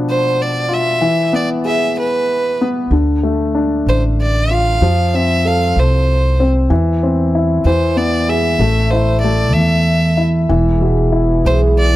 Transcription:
Already playing: B2 F3 D4
0.10 C5
0.42 D5
0.69 F4
0.73 E5
1.01 E3
1.33 B3 D5
1.65 G#4 E5
1.99 B4
2.61 B3
2.91 D2 D3
3.23 A3
3.55 D4
3.86 A1 C5
4.21 D5
4.51 F4 F5
4.81 F2 F3
5.14 C4 E5
5.45 A4 F5
5.76 C2 C5
6.40 C4
6.70 E2 E3
7.03 C4
7.35 E4
7.65 E2 E3 C5
7.97 B3 D5
8.29 G#4 E5
8.59 A1 A3
8.90 E4 C5
9.20 A3 D5
9.53 E2 E5
10.17 E4
10.49 E1 E3 E4 G#4
10.81 B2
11.12 E4
11.45 B1 C5
11.79 D5

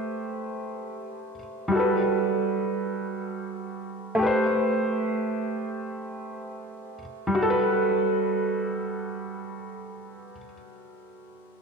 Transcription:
Already playing: A3 G4 B4 C5
1.68 G3 F#4
1.76 A4 B4
4.15 A3 G4
4.23 B4 C5
7.27 G3
7.35 F#4
7.42 A4
7.50 B4

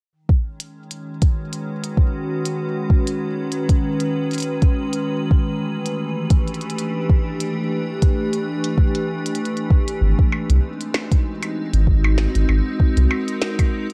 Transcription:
0.12 D#3
0.23 G#3
0.28 C#4, kick
0.60 closed hi-hat
0.91 F#4, closed hi-hat
1.13 B4
1.22 kick, closed hi-hat
1.53 closed hi-hat
1.84 closed hi-hat
1.97 kick
2.46 closed hi-hat
2.90 kick
3.07 closed hi-hat
3.52 closed hi-hat
3.69 kick, closed hi-hat
4.00 closed hi-hat
4.31 closed hi-hat
4.33 closed hi-hat
4.38 closed hi-hat
4.40 closed hi-hat
4.42 closed hi-hat
4.62 kick, closed hi-hat
4.93 closed hi-hat
5.07 E3
5.23 A3
5.31 kick
5.86 G4, closed hi-hat
6.09 D4
6.30 kick, closed hi-hat
6.48 closed hi-hat
6.54 closed hi-hat
6.61 closed hi-hat
6.70 closed hi-hat
6.79 closed hi-hat
7.10 kick
7.40 closed hi-hat
8.02 kick, closed hi-hat
8.33 closed hi-hat
8.64 closed hi-hat
8.78 kick
8.95 closed hi-hat
9.26 closed hi-hat
9.35 closed hi-hat
9.45 closed hi-hat
9.57 closed hi-hat
9.70 kick
9.88 closed hi-hat
10.01 G#1 G#3
10.19 D#4, kick
10.29 C4, percussion blips
10.50 C2, closed hi-hat
10.81 closed hi-hat
10.89 F#4
10.94 snare, percussion blips
11.12 kick, closed hi-hat
11.43 closed hi-hat, percussion blips
11.73 G#1, closed hi-hat
11.87 kick
11.97 A#4
12.04 percussion blips
12.18 snare
12.35 G#1, closed hi-hat
12.49 G#1, percussion blips
12.80 kick
12.97 C2, closed hi-hat
13.11 percussion blips
13.28 closed hi-hat
13.42 snare
13.59 kick, closed hi-hat, percussion blips
13.90 closed hi-hat

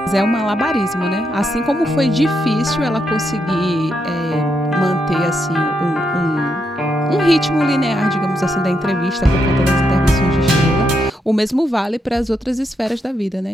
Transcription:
Already playing: C3 G4
0.18 D#4
0.59 G4
1.01 D#4
1.42 A#3
1.85 D#3
2.25 G4
2.67 D4
3.07 G4
3.48 D4
3.91 A#3
4.32 D3
4.73 G4
5.14 F4
5.55 G4
5.96 F4
6.37 A#3
6.78 D3
7.19 G4
7.61 F4
8.02 G4
8.42 F4
8.84 A#3
9.25 C2 C3 G4 C5 G5 A#5, kick, crash
9.66 G4, closed hi-hat
10.07 D#4, kick, closed hi-hat
10.48 G4, snare, closed hi-hat
10.89 D#4, closed hi-hat

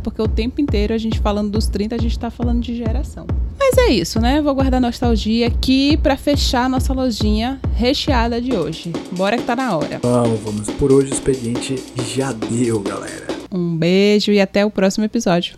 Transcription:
0.25 kick
0.68 kick
1.12 kick
1.55 kick
1.99 kick
2.42 kick
2.86 kick
3.29 kick
3.73 kick
4.16 kick
4.60 kick
5.03 kick
5.47 kick
5.90 kick
6.34 kick
6.77 kick
7.21 kick
7.64 kick
8.08 kick
8.51 kick, snare, closed hi-hat
8.62 closed hi-hat
8.73 open hi-hat
8.84 closed hi-hat
8.94 kick, snare, closed hi-hat
9.05 closed hi-hat
9.16 open hi-hat
9.27 closed hi-hat
9.38 kick, snare, closed hi-hat
9.49 closed hi-hat
9.60 open hi-hat
9.71 closed hi-hat
9.81 kick, snare, closed hi-hat
9.92 closed hi-hat
10.03 open hi-hat
10.14 closed hi-hat
10.25 kick, snare, closed hi-hat
10.36 open hi-hat
10.47 open hi-hat
10.57 closed hi-hat
10.68 kick, snare, closed hi-hat
10.79 closed hi-hat
10.90 open hi-hat
11.01 closed hi-hat
11.12 kick, snare, closed hi-hat
11.23 closed hi-hat
11.34 open hi-hat
11.44 closed hi-hat
11.55 kick, snare, closed hi-hat
11.66 closed hi-hat
11.77 open hi-hat
11.88 closed hi-hat
11.99 kick, snare, closed hi-hat
12.10 closed hi-hat
12.20 open hi-hat
12.31 closed hi-hat
12.42 kick, snare, closed hi-hat
12.53 closed hi-hat
12.64 open hi-hat
12.75 closed hi-hat
12.86 kick, snare, closed hi-hat
12.97 closed hi-hat
13.07 open hi-hat
13.18 closed hi-hat
13.29 kick, snare, closed hi-hat
13.40 closed hi-hat

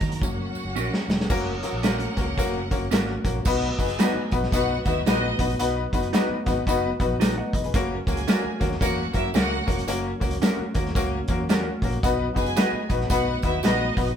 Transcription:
Already playing: F#3 A#3 D#4 F#4 A#4 A#5
0.00 D#3, kick, snare, closed hi-hat, tambourine
0.12 closed hi-hat
0.21 F#1 F#3 A#3 C#4 F#4 F#5, kick, tambourine
0.55 muted fingered electric bass stroke, tambourine
0.65 F#1
0.75 A#1 C#4 F#4 A#4, tambourine
0.94 snare
1.08 E1, snare, tambourine
1.21 snare
1.29 F#1 F#3 A#3 C#4 F#4 A#4 F#5, kick, crash, tambourine
1.63 A#3 C#4 F#4 A#4, closed hi-hat, tambourine
1.73 A#1
1.83 A#3 C#4 F#4 A#4, snare, closed hi-hat, tambourine
2.00 closed hi-hat
2.17 C#2 A#3 C#4 F#4 A#4, kick, snare, closed hi-hat, tambourine
2.37 F#1 A#3 C#4 F#4 A#4, kick, closed hi-hat, tambourine
2.71 A#3 C#4 F#4 A#4, kick, closed hi-hat, tambourine
2.81 F#1
2.91 G#1 A#3 C#4 F#4 A#4, snare, closed hi-hat, tambourine
3.24 A#1 A#3 C#4 F#4 A#4, kick, closed hi-hat, tambourine
3.45 B1 F#3 B3 D#4 F#4 B4, kick, crash, tambourine
3.77 F#1 B3 D#4 F#4 G#4 B4 G#5, kick, closed hi-hat, tambourine
3.88 closed hi-hat
3.99 B3 D#4 F#4 B4, snare, closed hi-hat, tambourine
4.15 muted fingered electric bass stroke
4.31 A#1 B3 D#4 F#4 B4, kick, closed hi-hat, tambourine
4.43 snare
4.52 B1 B3 D#4 F#4 B4 F#5, kick, closed hi-hat, tambourine
4.85 D#2 B3 D#4 E4 F#4 B4 E5, kick, closed hi-hat, tambourine
5.06 A#1 B3 D#4 F#4 B4 D#5, snare, closed hi-hat, tambourine
5.39 A#1 B3 D#4 F#4 B4, kick, closed hi-hat, tambourine
5.50 closed hi-hat
5.59 B1 B3 D#4 F#4 B4, closed hi-hat, tambourine
5.92 F#1 B3 D#4 F#4 B4, kick, closed hi-hat, tambourine
6.03 closed hi-hat
6.13 B3 D#4 F#4 B4, snare, closed hi-hat, tambourine
6.29 muted fingered electric bass stroke
6.46 G#1 B3 D#4 F#4 B4, kick, snare, closed hi-hat, tambourine
6.67 F#1 B3 D#4 F#4 B4, kick, closed hi-hat, tambourine
7.00 A#1 B3 D#4 F#4 B4, kick, closed hi-hat, tambourine
7.20 D#4 F#4 B4, snare, closed hi-hat, tambourine
7.38 D#5 F#5
7.53 E1 B4 D#5, kick, closed hi-hat, tambourine
7.64 G#4 B4, closed hi-hat
7.74 F#1 F#3 A#3 C#4 F#4 A#4, kick, closed hi-hat, tambourine
8.07 C#2 A#3 C#4 F#4 G#4 A#4 G#5, kick, closed hi-hat, tambourine
8.17 closed hi-hat
8.27 A#3 C#4 F#4 A#4, snare, closed hi-hat, tambourine
8.45 muted fingered electric bass stroke
8.60 D#2 A#3 C#4 F#4 A#4, kick, snare, closed hi-hat, tambourine
8.72 snare
8.80 E2 A#3 C#4 F#4 A#4 F#5, kick, closed hi-hat, tambourine
9.13 F#2 A#3 C#4 E4 F#4 A#4 E5, kick, closed hi-hat, tambourine
9.34 C#2 A#3 C#4 F#4 A#4 F#5, snare, closed hi-hat, tambourine
9.66 E1 A#3 C#4 F#4 A#4, kick, closed hi-hat, tambourine
9.78 closed hi-hat
9.87 F#1 A#3 C#4 F#4 A#4, closed hi-hat, tambourine
10.20 C#2 A#3 C#4 F#4 A#4, kick, closed hi-hat, tambourine
10.31 closed hi-hat
10.42 A#3 C#4 F#4 A#4, snare, closed hi-hat, tambourine
10.59 muted fingered electric bass stroke
10.74 D#2 A#3 C#4 F#4 A#4, kick, closed hi-hat, tambourine
10.86 snare
10.95 C#2 A#3 C#4 F#4 A#4, kick, closed hi-hat, tambourine
11.28 E2 A#3 C#4 F#4 A#4, kick, closed hi-hat, tambourine
11.49 A#3 C#4 F#4 A#4, snare, closed hi-hat, tambourine
11.82 A#1 A#3 C#4 F#4 A#4, kick, open hi-hat, tambourine
11.93 closed hi-hat
12.03 B1 B3 D#4 F#4 B4, kick, closed hi-hat, tambourine
12.35 F#1 B3 D#4 F#4 G#4 B4 G#5, kick, closed hi-hat, tambourine
12.46 closed hi-hat
12.56 B3 D#4 F#4 B4 D#5, snare, closed hi-hat, tambourine
12.73 muted fingered electric bass stroke
12.89 A#1 B3 D#4 F#4 B4, kick, closed hi-hat, tambourine
13.01 snare
13.10 B1 B3 D#4 F#4 B4 F#5, kick, closed hi-hat, tambourine
13.42 D#2 B3 D#4 E4 F#4 B4 E5, kick, closed hi-hat, tambourine
13.63 A#1 B3 D#4 F#4 B4 D#5, snare, closed hi-hat, tambourine
13.97 A#1 B3 D#4 F#4 B4, kick, open hi-hat, tambourine
14.08 closed hi-hat

